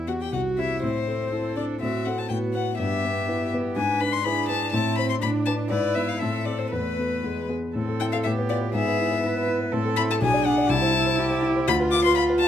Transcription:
Already playing: grand piano E2
0.08 grand piano B3 G4, viola F#4, violin F#5
0.21 viola G4, violin G5
0.32 grand piano C2, cello F#4, viola F#4, violin F#5
0.58 grand piano C4 G4, viola E4, violin E5
0.82 grand piano A2, viola C4, cello E4, violin C5
1.07 grand piano C4 A4
1.32 grand piano E4 A4, cello A4
1.56 grand piano C4 A4, viola D4, violin D5
1.81 grand piano A2, viola C4, cello F#4, violin E5
2.05 grand piano C4 A4, violin F#5
2.18 violin A5
2.29 grand piano A2, viola B3, cello F#4, violin G5
2.53 grand piano B3 B4, violin F#5
2.78 grand piano G2, viola B3, cello G4, violin E5
3.04 grand piano B3 B4
3.28 grand piano E4 B4
3.53 grand piano B3 B4
3.76 grand piano G#2, viola D4, cello B4, violin G#5
4.00 grand piano D4 B4, violin B5
4.12 violin C6
4.24 viola D4, grand piano E4 B4, cello G#4, violin B5
4.48 grand piano D4 B4, violin A5
4.72 grand piano A2, viola C4, cello E4, violin A5
4.98 grand piano C4 C5, violin B5
5.10 violin C6
5.21 grand piano A2, cello D4, viola D4, violin B5
5.46 grand piano D4 B4, violin A5
5.70 grand piano G#2, viola E4, cello B4, violin D5
5.95 grand piano B3 B4, violin E5
6.08 violin F5
6.19 grand piano A2, viola C4, cello A4, violin E5
6.46 grand piano C4 A4, violin D5
6.59 violin C5
6.71 grand piano E2, viola A3, violin B4, cello B4
6.98 grand piano B3 A4
7.24 grand piano E2, viola G#3
7.49 grand piano B3 G#4
7.75 grand piano A2, viola C4, cello A4
7.88 grand piano A4
8.00 grand piano E4, violin G5
8.12 grand piano A4, violin F5
8.24 grand piano A2, viola B3, cello G4, violin E5
8.38 grand piano B4
8.49 grand piano F4, violin D5
8.62 grand piano B4
8.74 grand piano G#2, viola B3, cello G#4, violin E5
8.86 grand piano B4
8.99 grand piano E4
9.11 grand piano B4
9.24 grand piano E4, cello B4
9.36 grand piano B4
9.48 grand piano E4
9.60 grand piano B4
9.72 grand piano A2, viola C4, cello A4
9.85 grand piano A4
9.96 grand piano E4, violin B5
10.09 grand piano A4, violin A5
10.21 grand piano B1, viola D4, cello G#4, violin G#5
10.34 grand piano D5
10.45 grand piano D4, violin F#5
10.58 grand piano D5
10.69 grand piano C2, cello E4, viola E4, violin A5
10.81 grand piano C5
10.93 grand piano E4
11.06 grand piano C5
11.18 grand piano E4, cello G4
11.30 grand piano C5
11.42 grand piano E4
11.56 grand piano C5
11.67 grand piano D2, viola F4, cello F4, violin B5
11.80 grand piano B4
11.91 grand piano F4, violin D6
12.04 grand piano B4, violin C6
12.15 viola F4, grand piano F4, violin B5
12.29 grand piano B4
12.39 grand piano F4, violin A5

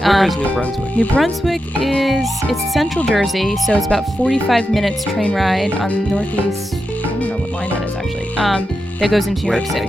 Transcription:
Already playing: clean electric guitar A#4
0.11 fingered electric bass D#2, bombo low, high conga, low conga, long guiro
0.28 clean electric guitar C5, bombo rim, high conga
0.44 upright piano D#4 G4 C5, clean electric guitar G4, bombo rim, high conga, short guiro
0.61 high conga, short guiro
0.77 fingered electric bass A#1, high conga, low conga, long guiro
1.10 fingered electric bass D#2, upright piano D#4 G4 A#4, bombo low, bombo rim, high conga, low conga, short guiro
1.28 short guiro
1.43 fingered electric bass D#2, bombo low, high conga, long guiro
1.75 upright piano D#4 G4 A4, clean electric guitar A#5, bombo rim, high conga, short guiro
1.92 clean electric guitar C6, high conga, short guiro
2.07 fingered electric bass A#1, clean electric guitar G5, high conga, low conga, long guiro
2.24 clean electric guitar A#5
2.42 fingered electric bass D#2, upright piano D#4 G4 A4, clean electric guitar C6, bombo low, bombo rim, high conga, short guiro
2.59 clean electric guitar G5, short guiro
2.74 fingered electric bass D#2, clean electric guitar A#5, bombo low, high conga, low conga, long guiro
2.91 clean electric guitar C6, high conga
3.07 upright piano D#4 G4 C5, clean electric guitar G5, bombo rim, high conga, short guiro
3.23 clean electric guitar A#5, high conga, short guiro
3.39 fingered electric bass A#1, clean electric guitar C6, high conga, low conga, long guiro
3.57 clean electric guitar G5
3.73 fingered electric bass D#2, upright piano D#4 G4 A#4, clean electric guitar G5, bombo low, bombo rim, high conga, low conga, short guiro
3.90 short guiro
4.07 fingered electric bass G2, bombo low, high conga, long guiro
4.25 clean electric guitar G4
4.40 upright piano D4 G4 A#4, clean electric guitar G4, bombo rim, high conga, short guiro
4.57 short guiro
4.73 fingered electric bass D2, clean electric guitar D5, bombo low, high conga, low conga, long guiro
4.90 clean electric guitar C5
5.06 fingered electric bass G2, upright piano D4 G4 A#4, clean electric guitar C5, bombo rim, high conga, short guiro
5.23 clean electric guitar A#4, short guiro
5.39 fingered electric bass G2, bombo low, high conga, low conga, long guiro
5.56 clean electric guitar A4
5.72 upright piano D4 G4 A#4, clean electric guitar A#4, bombo rim, high conga, short guiro
5.89 clean electric guitar G4, short guiro
6.05 fingered electric bass D2, clean electric guitar G4, bombo low, high conga, low conga, long guiro
6.22 clean electric guitar F4
6.37 fingered electric bass G2, upright piano D4 G4 C5, clean electric guitar G4, bombo rim, high conga, low conga, short guiro
6.55 short guiro
6.72 fingered electric bass A#1, clean electric guitar F4, bombo low, high conga, long guiro
6.89 clean electric guitar A4
7.04 upright piano D4 F4 A#4, bombo rim, high conga, short guiro
7.21 clean electric guitar A#4, short guiro
7.38 fingered electric bass F2, bombo low, high conga, low conga, long guiro
7.54 clean electric guitar C5
7.70 fingered electric bass A#1, upright piano D4 F4 C5, clean electric guitar D5, bombo rim, high conga, short guiro
7.87 clean electric guitar C5, short guiro
8.03 fingered electric bass A#1, clean electric guitar A#4, bombo low, high conga, low conga, long guiro
8.36 upright piano D4 F4 A#4, bombo rim, high conga, short guiro
8.54 clean electric guitar G4, short guiro
8.69 fingered electric bass F2, clean electric guitar F4, bombo low, high conga, low conga, long guiro
9.03 fingered electric bass A#1, upright piano D4 F4 G4, bombo rim, high conga, low conga, short guiro
9.20 bombo rim, short guiro
9.36 fingered electric bass D#2, bombo low, high conga, long guiro
9.53 clean electric guitar G4
9.69 upright piano D#4 G4 A#4, clean electric guitar G4, bombo rim, high conga, short guiro

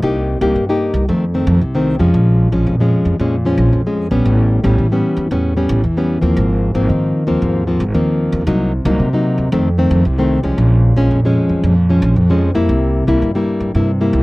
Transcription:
0.02 upright bass C2, nylon-string guitar C3 A#3 D#4 G4
0.41 upright bass C2, nylon-string guitar A#3 D#4 G4
0.56 nylon-string guitar G2, upright bass C3
0.69 nylon-string guitar A#3 D#4 G4
0.94 upright bass C2
1.08 nylon-string guitar F2 D#3 A3 C4, upright bass F2
1.34 nylon-string guitar D#3 A3 C4
1.47 upright bass F2
1.61 upright bass C2, nylon-string guitar C3
1.75 nylon-string guitar D#3 A3 C4
1.99 upright bass F2, nylon-string guitar F3 G#3 C#4
2.14 upright bass A#1, nylon-string guitar A#2
2.52 upright bass A#1, nylon-string guitar F3 G#3 C#4
2.67 nylon-string guitar F2, upright bass A#2
2.80 nylon-string guitar F3 G#3 C#4
3.05 upright bass F2
3.19 upright bass F2, nylon-string guitar A#2 F3 G#3 C#4
3.45 nylon-string guitar F3 G#3 C#4
3.58 upright bass A#1
3.72 nylon-string guitar F2, upright bass F2
3.86 nylon-string guitar F3 G#3 C#4
4.11 upright bass A#1, nylon-string guitar G3 B3 C#4
4.25 upright bass A1, nylon-string guitar A2
4.64 upright bass A1, nylon-string guitar G3 B3 C#4
4.78 upright bass A2, nylon-string guitar E3
4.92 nylon-string guitar G3 B3 C#4
5.17 upright bass E2
5.31 upright bass E2, nylon-string guitar A2 G3 B3 C#4
5.57 nylon-string guitar G3 B3 C#4
5.69 upright bass A1
5.83 upright bass E2, nylon-string guitar E3
5.97 nylon-string guitar G3 B3 C#4
6.21 upright bass D#2, nylon-string guitar F3 A#3 C4
6.36 upright bass G#1, nylon-string guitar G#2
6.74 upright bass G#1, nylon-string guitar F3 A#3 C4
6.89 upright bass G#2, nylon-string guitar D#3
7.27 upright bass D#2, nylon-string guitar F3 A#3 C4
7.41 upright bass D#2, nylon-string guitar G#2
7.67 nylon-string guitar F3 A#3 C4
7.80 upright bass G#1
7.94 upright bass D#2, nylon-string guitar D#3 F3 A#3 C4
8.32 upright bass D#2
8.47 upright bass C2, nylon-string guitar C3 F#3 A#3 D#4
8.85 upright bass C2, nylon-string guitar F#3 A#3 D#4
8.99 nylon-string guitar C3, upright bass C3
9.13 nylon-string guitar F#3 A#3 D#4
9.38 upright bass D#2
9.52 upright bass F2, nylon-string guitar F2 D#3 A3 C4
9.78 nylon-string guitar D#3 A3 C4
9.91 upright bass F2
10.05 upright bass C2, nylon-string guitar C3
10.18 nylon-string guitar D#3 A3 C4
10.43 upright bass C2, nylon-string guitar F3 G#3 C#4
10.58 upright bass A#1, nylon-string guitar A#2
10.96 upright bass A#1, nylon-string guitar F3 G#3 C#4
11.11 nylon-string guitar F2, upright bass A#2
11.25 nylon-string guitar F3 G#3 C#4
11.49 upright bass F2
11.63 upright bass F2, nylon-string guitar A#2
11.90 nylon-string guitar F3 G#3 C#4
12.02 upright bass A#1
12.16 upright bass F2, nylon-string guitar F2
12.30 nylon-string guitar F3 G#3 C#4
12.54 upright bass F2, nylon-string guitar G3 A#3 E4
12.69 upright bass C2, nylon-string guitar C3
13.07 upright bass C2, nylon-string guitar G3 A#3 E4
13.22 nylon-string guitar G2, upright bass C3
13.35 nylon-string guitar G3 A#3 E4
13.60 upright bass G2
13.75 upright bass G2, nylon-string guitar C3 G3 A#3 E4
14.01 nylon-string guitar G3 A#3 E4
14.13 upright bass C2

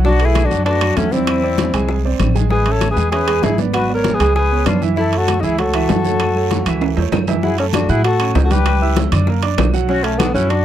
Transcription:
Already playing: upright bass B1
0.05 grand piano F#3 F#4 F#5, tenor saxophone D4, flute F#4, high bongo, high conga, long guiro
0.20 grand piano A3 A4 B4, high conga, high timbale
0.25 tenor saxophone E4, flute G#4
0.35 high bongo, high conga, high timbale, short guiro, claves
0.45 tenor saxophone D4, flute F#4
0.50 upright bass F#2, grand piano F#3 F#4 F#5, high bongo, high conga, short guiro
0.66 grand piano A3 A4 B4, tenor saxophone D4, flute F#4, high bongo, high conga, high timbale, long guiro
0.81 grand piano F#3 F#4 F#5, high conga, high timbale, claves
0.97 upright bass E2, tenor saxophone A3, flute C#4, high bongo, low bongo, high conga, high timbale, short guiro
1.12 tenor saxophone C4, grand piano C4 C5 D5, flute E4, high bongo, high conga, short guiro
1.27 high bongo, high conga, high timbale, long guiro, claves
1.43 grand piano C4 C5 D5, high conga
1.58 high bongo, high conga, high timbale, short guiro
1.73 upright bass C2, grand piano G#3 G#4 G#5, high bongo, high conga, high timbale, short guiro, claves
1.89 high bongo, high conga, long guiro
2.05 grand piano C4 C5 D5, high conga
2.19 upright bass A1, high bongo, low bongo, high conga, high timbale, short guiro, claves
2.35 grand piano G#3 G#4 G#5, high bongo, high conga, short guiro
2.50 grand piano G#3 G#4 G#5, tenor saxophone G#4, flute B4, high bongo, high conga, long guiro
2.66 grand piano C#4 C#5 E5, high conga, high timbale
2.72 tenor saxophone A4, flute C#5
2.81 high bongo, high conga, high timbale, short guiro, claves
2.91 tenor saxophone G#4, flute B4
2.96 upright bass E2, grand piano G#3 G#4 G#5, high bongo, high conga, short guiro
3.12 grand piano C#4 C#5 E5, tenor saxophone G#4, flute B4, high bongo, high conga, high timbale, long guiro
3.27 grand piano G#3 G#4 G#5, high conga, high timbale, claves
3.42 upright bass G#1, tenor saxophone E4, flute G#4, high bongo, low bongo, high conga, high timbale, low timbale, short guiro
3.58 grand piano B3 B4 D5, high bongo, high conga, short guiro
3.74 tenor saxophone F#4, flute B4, high bongo, high conga, high timbale, long guiro, claves
3.89 grand piano B3 B4 D5, high conga
3.94 tenor saxophone A#4, flute C#5
4.04 high bongo, high conga, high timbale, short guiro
4.14 tenor saxophone G#4, flute B4
4.19 upright bass C#2, grand piano G#3 G#4 G#5, high bongo, high conga, high timbale, short guiro, claves
4.36 tenor saxophone G#4, flute B4, high bongo, high conga, long guiro
4.51 grand piano B3 B4 C#5, high conga
4.66 upright bass F#2, tenor saxophone D4, flute F4, high bongo, low bongo, high conga, high timbale, short guiro, claves
4.81 grand piano E3 E4 E5, high bongo, high conga, short guiro
4.97 grand piano E3 E4 E5, tenor saxophone E4, flute A4, high bongo, high conga, long guiro
5.13 grand piano A3 A4 C#5, high conga, high timbale
5.17 tenor saxophone F#4, flute A4
5.28 high bongo, high conga, high timbale, short guiro, claves
5.40 upright bass C#2, grand piano E3, tenor saxophone D#4, flute F#4 G#4, high bongo, short guiro
5.44 grand piano E4 E5, tenor saxophone E4, high conga
5.58 grand piano A3 A4 C#5, tenor saxophone F#4, flute A4, high bongo, high conga, high timbale, long guiro
5.74 grand piano E3 E4 E5, high conga, high timbale, claves
5.89 upright bass F#2, high bongo, low bongo, high conga, high timbale, low timbale, short guiro
6.04 grand piano A3 A4 C#5, high bongo, high conga, short guiro
6.20 high bongo, high conga, high timbale, long guiro, claves
6.35 grand piano A3 A4 C#5, high conga
6.51 high bongo, high conga, high timbale, short guiro
6.66 upright bass C#2, grand piano E3 E4 E5, high bongo, high conga, high timbale, short guiro, claves
6.81 high bongo, high conga, high timbale, long guiro
6.97 upright bass E2, grand piano A3 A4 C#5, high conga, low timbale
7.12 upright bass F#2, high bongo, low bongo, high conga, low timbale, short guiro, claves
7.27 grand piano E3 E4 E5, high bongo, high conga, low timbale, short guiro
7.43 grand piano F#3 F#4 F#5, tenor saxophone E4, flute G#4, high bongo, high conga, long guiro
7.58 grand piano A3 A4 A5, tenor saxophone C#4, flute E4, high conga, high timbale
7.73 tenor saxophone D4, flute F#4, high bongo, high conga, high timbale, low timbale, short guiro, claves
7.89 upright bass A2, tenor saxophone E4, grand piano F#4 F#5 F#6, flute G#4, high conga, short guiro
8.04 tenor saxophone F#4, flute A4, high bongo, high conga, high timbale, long guiro
8.19 grand piano C#4 C#5 C#6, high conga, high timbale, claves
8.35 upright bass C#2, high bongo, low bongo, high conga, low timbale, short guiro
8.44 tenor saxophone F#4, flute A4
8.51 grand piano G3 G4 G5, tenor saxophone G4, flute B4, high conga, high timbale, short guiro
8.66 high bongo, high conga, high timbale, long guiro, claves
8.81 grand piano E4 E5 E6, high bongo, high conga
8.96 high bongo, high conga, high timbale, low timbale, short guiro
9.12 upright bass F#2, grand piano D4 D5 D6, high bongo, high conga, low conga, high timbale, short guiro, claves
9.27 grand piano A#3 A#4 A#5, high bongo, high conga, long guiro
9.43 grand piano D4 D5 D6, high bongo, high conga, high timbale
9.58 upright bass B1, high bongo, low bongo, high conga, high timbale, low timbale, short guiro, claves
9.73 grand piano F#3 F#4 F#5, short guiro
9.88 grand piano F#3 F#4 F#5, tenor saxophone C#4, flute F#4, high bongo, high conga, long guiro
10.04 tenor saxophone A3, grand piano A3 A4 A5, flute C#4, high conga, high timbale
10.19 tenor saxophone B3, flute D4, high bongo, high conga, high timbale, low timbale, short guiro, claves
10.33 upright bass F#2, tenor saxophone C#4, flute E4, grand piano F#4 F#5 F#6, high conga, short guiro
10.50 tenor saxophone D4, flute F#4, high bongo, high conga, high timbale, long guiro

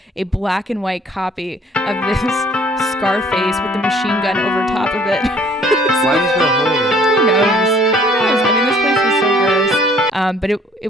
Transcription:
1.76 clean electric guitar C4 A4
2.02 clean electric guitar B3 G4
2.28 clean electric guitar C4 G4
2.54 clean electric guitar C4 A4
2.80 clean electric guitar C4 A4
3.05 clean electric guitar B3 G4
3.32 clean electric guitar G3 E4
3.84 clean electric guitar B3 F#4
4.09 clean electric guitar G3 E4
4.35 clean electric guitar B3 F#4
4.86 clean electric guitar D4 A4
5.12 clean electric guitar B3 G4
5.37 clean electric guitar D4 A4
5.63 clean electric guitar D4 B4, lead electric guitar C5
5.89 clean electric guitar C4 A4
6.14 clean electric guitar B3 G4
6.40 clean electric guitar C4 G4, lead electric guitar B4
6.66 clean electric guitar C4 A4
6.91 clean electric guitar C4 A4, lead electric guitar A4
7.17 clean electric guitar B3 G4
7.42 clean electric guitar A3 E4, lead electric guitar A4
7.94 clean electric guitar B3 G4, lead electric guitar B4
8.20 clean electric guitar A3 F#4
8.45 clean electric guitar B3 G4, lead electric guitar B4
8.70 lead electric guitar G4
8.96 clean electric guitar D4 A4
9.22 clean electric guitar B3 G4
9.47 clean electric guitar D4 A4
9.72 clean electric guitar D4 B4, lead electric guitar B4
9.98 clean electric guitar D4 A4

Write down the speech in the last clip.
a black and white copy of this Scarface with the machine gun over top of it. So Why was there a hole in the wall? who knows who knows i mean this place was so gross um, but it, it